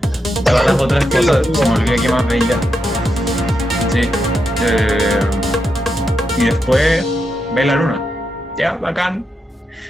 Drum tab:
CC |----------------|----------------|----------------|--------------x-|
HH |xxoxxxoxxxoxxxox|xxoxxxoxxxoxxxox|xxoxxxoxxxoxxxox|xxoxxxoxxxoxxx--|
SD |------r---------|---r--r--r------|------r---------|---r--r--r------|
BD |o---o---o---o---|o---o---o---o---|o---o---o---o---|o---o---o---o-o-|

CC |----------------|
HH |----------------|
SD |----------------|
BD |----------------|